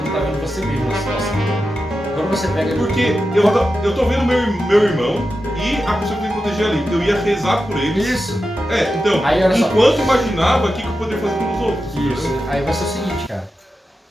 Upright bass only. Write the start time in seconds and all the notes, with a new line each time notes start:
Already playing: D#2
0.20 A#1
0.62 G#1
1.33 G#2
1.76 D#2
2.47 G2
2.75 G2
2.89 G#2
3.60 D#2
4.02 D#2
4.74 A#1
5.02 A#1
5.16 G#1
5.88 D#2
6.30 D#2
7.01 A#1
7.29 A#1
7.43 G#1
8.14 G#2
8.56 D#2
9.28 A#1
9.56 A#1
9.70 G#1
10.41 D#2
10.83 D#2
11.54 A#1
11.83 A#1
11.97 G#1
12.67 D#2
13.10 D#2